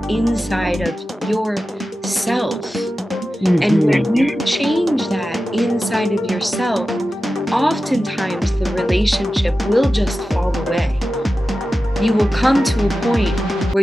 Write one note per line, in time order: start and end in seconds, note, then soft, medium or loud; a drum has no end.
0.00 0.83 G1 medium
0.00 0.82 G3 medium
0.00 0.76 D4 loud
0.00 0.82 F4 medium
0.00 0.82 G4 medium
0.00 1.62 G4 medium
0.00 0.11 G4 medium
0.00 0.82 A#4 medium
0.00 2.23 C5 medium
0.00 1.94 F5 medium
0.00 closed hi-hat soft
0.15 0.26 F3 loud
0.27 0.31 D4 medium
0.27 closed hi-hat medium
0.38 0.46 F3 medium
0.38 closed hi-hat medium
0.50 0.61 G3 medium
0.50 closed hi-hat soft
0.62 0.70 D#4 medium
0.74 0.84 G3 medium
0.74 closed hi-hat medium
0.86 0.94 G3 loud
0.86 1.18 G3 loud
0.86 13.73 G3 medium
0.86 1.18 A#3 medium
0.86 13.73 A#3 medium
0.86 1.18 D4 loud
0.86 9.66 F4 medium
0.86 1.08 G4 medium
0.86 8.38 G4 medium
0.86 8.38 D5 medium
0.86 snare soft
0.86 closed hi-hat soft
0.98 1.05 G4 medium
0.98 closed hi-hat soft
1.09 1.18 G1 medium
1.09 1.17 A#3 medium
1.09 open hi-hat loud
1.20 1.30 G1 medium
1.20 1.42 G3 medium
1.20 9.90 A#3 medium
1.20 1.42 A#3 medium
1.20 1.42 D4 medium
1.20 1.43 A4 medium
1.20 1.29 A#4 medium
1.20 snare soft
1.20 closed hi-hat soft
1.26 9.37 D5 medium
1.33 1.41 G3 loud
1.33 closed hi-hat soft
1.45 1.53 G4 medium
1.45 closed hi-hat soft
1.56 1.66 G1 medium
1.56 1.65 G3 loud
1.56 2.65 G4 loud
1.56 snare soft
1.56 open hi-hat loud
1.69 1.77 G1 medium
1.69 1.76 G4 medium
1.69 closed hi-hat soft
1.80 1.88 A#3 medium
1.80 snare medium
1.80 closed hi-hat soft
1.92 2.00 A#4 medium
1.92 closed hi-hat soft
2.04 2.13 G1 medium
2.04 2.12 G3 loud
2.04 open hi-hat loud
2.16 2.25 G1 medium
2.16 2.23 G4 medium
2.16 snare soft
2.16 closed hi-hat soft
2.27 2.35 G3 medium
2.27 closed hi-hat soft
2.39 2.47 G4 medium
2.39 closed hi-hat soft
2.51 2.60 G1 medium
2.51 2.59 A#3 medium
2.51 open hi-hat loud
2.63 2.72 G1 medium
2.63 2.71 A#4 medium
2.63 closed hi-hat soft
2.75 2.83 G3 loud
2.75 3.07 G3 loud
2.75 3.07 A#3 medium
2.75 3.07 D4 loud
2.75 2.97 A#4 loud
2.75 snare medium
2.75 closed hi-hat soft
2.87 2.94 G4 medium
2.87 closed hi-hat soft
2.98 3.07 G1 medium
2.98 3.06 G3 medium
2.98 open hi-hat loud
3.10 3.19 G1 medium
3.10 3.31 G3 medium
3.10 3.31 A#3 medium
3.10 3.31 D4 medium
3.10 3.18 G4 medium
3.10 3.32 C5 medium
3.10 snare soft
3.10 closed hi-hat soft
3.22 3.30 A#3 medium
3.22 closed hi-hat soft
3.34 3.42 A#4 medium
3.34 closed hi-hat soft
3.46 3.55 G1 loud
3.46 3.54 G3 loud
3.46 4.54 A#4 loud
3.46 snare medium
3.46 open hi-hat loud
3.58 3.66 G1 medium
3.58 3.65 G4 medium
3.58 closed hi-hat soft
3.69 3.77 G3 loud
3.69 snare medium
3.69 closed hi-hat soft
3.81 3.89 G4 medium
3.81 closed hi-hat soft
3.93 4.02 G1 loud
3.93 4.01 A#3 medium
3.93 open hi-hat loud
4.05 4.14 G1 medium
4.05 4.12 A#4 medium
4.05 closed hi-hat soft
4.16 4.24 G3 loud
4.16 closed hi-hat soft
4.28 4.36 G4 medium
4.28 closed hi-hat soft
4.40 4.49 G1 medium
4.40 4.48 G3 loud
4.40 snare medium
4.40 open hi-hat loud
4.52 4.61 G1 medium
4.52 4.60 G4 medium
4.52 open hi-hat medium
4.64 4.96 G3 loud
4.64 4.72 A#3 medium
4.64 4.96 A#3 medium
4.64 4.96 D4 loud
4.64 4.86 A4 loud
4.64 snare medium
4.64 closed hi-hat soft
4.76 4.83 A#4 medium
4.76 closed hi-hat soft
4.87 4.96 G1 medium
4.87 4.95 G3 loud
4.87 open hi-hat loud
4.99 5.08 G1 medium
4.99 5.20 G3 medium
4.99 5.20 A#3 medium
4.99 5.20 D4 medium
4.99 5.07 G4 medium
4.99 5.21 A#4 medium
4.99 closed hi-hat soft
5.11 5.19 G3 loud
5.11 closed hi-hat soft
5.23 5.31 G4 medium
5.23 closed hi-hat soft
5.34 5.44 G1 loud
5.34 5.43 A#3 medium
5.34 6.43 A4 loud
5.34 snare medium
5.34 open hi-hat loud
5.46 5.55 G1 medium
5.46 5.54 A#4 medium
5.46 closed hi-hat soft
5.58 5.66 G3 loud
5.58 snare medium
5.58 closed hi-hat soft
5.70 5.78 G4 medium
5.70 closed hi-hat soft
5.82 5.91 G1 loud
5.82 5.90 G3 loud
5.82 open hi-hat loud
5.94 6.03 G1 medium
5.94 6.01 G4 medium
5.94 snare medium
5.94 closed hi-hat soft
6.05 6.13 A#3 medium
6.05 closed hi-hat soft
6.17 6.25 A#4 medium
6.17 closed hi-hat soft
6.29 6.38 G1 medium
6.29 6.37 G3 loud
6.29 snare medium
6.29 open hi-hat loud
6.41 6.50 G1 medium
6.41 6.49 G4 medium
6.41 closed hi-hat soft
6.53 6.61 G3 loud
6.53 6.85 G3 loud
6.53 6.85 A#3 medium
6.53 6.85 D4 loud
6.53 6.75 G4 loud
6.53 snare medium
6.53 closed hi-hat soft
6.65 6.72 G4 medium
6.65 closed hi-hat soft
6.76 6.85 G1 medium
6.76 6.84 A#3 medium
6.76 open hi-hat loud
6.88 6.97 G1 medium
6.88 7.08 G3 medium
6.88 7.08 A#3 medium
6.88 7.08 D4 medium
6.88 7.10 F4 medium
6.88 6.96 A#4 medium
6.88 snare medium
6.88 closed hi-hat soft
7.00 7.08 G3 loud
7.00 closed hi-hat soft
7.12 7.20 G4 medium
7.12 closed hi-hat soft
7.23 7.33 G1 medium
7.23 7.31 G3 loud
7.23 8.32 D4 loud
7.23 snare medium
7.23 open hi-hat loud
7.36 7.44 G1 medium
7.36 7.43 G4 medium
7.36 closed hi-hat soft
7.47 7.55 A#3 medium
7.47 snare medium
7.47 closed hi-hat soft
7.59 7.67 A#4 medium
7.59 closed hi-hat soft
7.71 7.80 G1 loud
7.71 7.79 G3 medium
7.71 open hi-hat loud
7.83 7.92 D2 medium
7.83 7.90 G4 medium
7.83 closed hi-hat soft
7.94 8.02 G3 medium
7.94 closed hi-hat soft
8.06 8.14 G4 medium
8.06 closed hi-hat soft
8.18 8.27 G1 medium
8.18 8.26 A#3 medium
8.18 snare medium
8.18 open hi-hat loud
8.30 8.39 G2 medium
8.30 8.38 A#4 medium
8.30 open hi-hat medium
8.42 8.74 F3 loud
8.42 8.50 G3 loud
8.42 8.74 G3 medium
8.42 8.74 D#4 loud
8.42 13.73 D#4 medium
8.42 13.73 F4 medium
8.42 8.64 G4 loud
8.42 13.73 G4 medium
8.42 kick loud
8.42 snare medium
8.42 closed hi-hat soft
8.42 riser medium
8.54 8.61 G4 medium
8.54 closed hi-hat soft
8.65 8.74 G1 loud
8.65 8.73 G3 loud
8.65 13.73 C5 medium
8.65 snare medium
8.65 open hi-hat loud
8.77 8.86 G1 medium
8.77 8.97 F3 medium
8.77 8.97 G3 medium
8.77 8.97 D#4 medium
8.77 8.85 G4 medium
8.77 8.99 A#4 medium
8.77 closed hi-hat soft
8.89 8.97 A#3 medium
8.89 kick loud
8.89 snare medium
8.89 closed hi-hat soft
9.01 9.09 A#4 medium
9.01 closed hi-hat soft
9.12 9.22 G1 loud
9.12 9.20 G3 loud
9.12 10.21 G4 loud
9.12 snare medium
9.12 open hi-hat loud
9.25 9.33 G1 medium
9.25 9.32 G4 medium
9.25 closed hi-hat soft
9.36 9.44 G3 loud
9.36 kick loud
9.36 snare medium
9.36 closed hi-hat soft
9.48 9.56 G4 medium
9.48 closed hi-hat soft
9.60 9.69 G1 medium
9.60 9.68 A#3 medium
9.60 snare medium
9.60 open hi-hat loud
9.72 9.81 G1 medium
9.72 9.79 A#4 medium
9.72 closed hi-hat soft
9.83 9.91 G3 loud
9.83 kick loud
9.83 snare medium
9.83 closed hi-hat soft
9.95 10.03 G4 medium
9.95 13.73 F5 medium
9.95 closed hi-hat soft
10.07 10.16 G1 medium
10.07 10.15 G3 loud
10.07 snare medium
10.07 open hi-hat loud
10.19 10.28 G1 medium
10.19 10.27 G4 medium
10.19 closed hi-hat soft
10.30 10.63 F3 loud
10.30 10.63 G3 medium
10.30 10.39 A#3 medium
10.30 10.63 D#4 loud
10.30 10.52 A#4 loud
10.30 kick loud
10.30 snare medium
10.30 closed hi-hat soft
10.43 10.50 A#4 medium
10.43 closed hi-hat soft
10.54 10.63 G1 medium
10.54 10.62 G3 loud
10.54 snare medium
10.54 open hi-hat loud
10.66 10.75 G1 medium
10.66 10.86 F3 medium
10.66 10.86 G3 medium
10.66 10.86 D#4 medium
10.66 10.74 G4 medium
10.66 10.88 C5 loud
10.66 closed hi-hat soft
10.78 10.86 G3 loud
10.78 kick loud
10.78 snare medium
10.78 closed hi-hat soft
10.90 10.98 G4 medium
10.90 closed hi-hat soft
11.01 11.11 G1 loud
11.01 11.09 A#3 medium
11.01 12.10 A#4 loud
11.01 snare medium
11.01 open hi-hat loud
11.13 11.22 G1 medium
11.13 11.21 A#4 medium
11.13 closed hi-hat soft
11.25 11.33 G3 loud
11.25 kick loud
11.25 snare medium
11.25 closed hi-hat soft
11.37 11.45 G4 medium
11.37 closed hi-hat soft
11.49 11.58 G1 medium
11.49 11.57 G3 loud
11.49 snare medium
11.49 open hi-hat loud
11.61 11.70 G1 medium
11.61 11.68 G4 medium
11.61 closed hi-hat soft
11.72 11.80 A#3 medium
11.72 kick loud
11.72 snare medium
11.72 closed hi-hat soft
11.84 11.92 A#4 medium
11.84 closed hi-hat soft
11.96 12.05 G1 medium
11.96 12.04 G3 loud
11.96 snare medium
11.96 open hi-hat loud
12.08 12.17 G1 medium
12.08 12.16 G4 medium
12.08 open hi-hat medium
12.20 12.52 F3 loud
12.20 12.28 G3 loud
12.20 12.52 G3 medium
12.20 12.52 D#4 loud
12.20 12.41 G4 loud
12.20 kick loud
12.20 snare medium
12.20 closed hi-hat soft
12.32 12.39 G4 medium
12.32 snare medium
12.32 closed hi-hat soft
12.43 12.52 G1 loud
12.43 12.51 A#3 medium
12.43 snare medium
12.43 open hi-hat loud
12.55 12.64 G1 medium
12.55 12.75 F3 medium
12.55 12.75 G3 medium
12.55 12.75 D#4 medium
12.55 12.63 A#4 medium
12.55 12.77 A#4 medium
12.55 snare medium
12.55 closed hi-hat soft
12.67 12.75 G3 loud
12.67 kick loud
12.67 snare medium
12.67 closed hi-hat soft
12.79 12.87 G4 medium
12.79 snare medium
12.79 closed hi-hat soft
12.90 13.00 G1 medium
12.90 12.98 G3 loud
12.90 13.73 G4 loud
12.90 snare loud
12.90 open hi-hat loud
13.02 13.11 G1 medium
13.02 13.10 G4 medium
13.02 snare medium
13.02 closed hi-hat soft
13.14 13.22 A#3 medium
13.14 kick loud
13.14 snare loud
13.14 closed hi-hat soft
13.26 13.34 A#4 medium
13.26 snare medium
13.26 closed hi-hat soft
13.38 13.47 G1 loud
13.38 13.46 G3 loud
13.38 snare loud
13.38 open hi-hat loud
13.50 13.59 G1 medium
13.50 13.57 G4 medium
13.50 snare medium
13.50 closed hi-hat soft
13.61 13.69 G3 loud
13.61 kick loud
13.61 snare loud
13.61 closed hi-hat soft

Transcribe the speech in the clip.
inside of yourself Mm-hmm. And when you change that inside of yourself, oftentimes the relationship will just fall away. You will come to a point where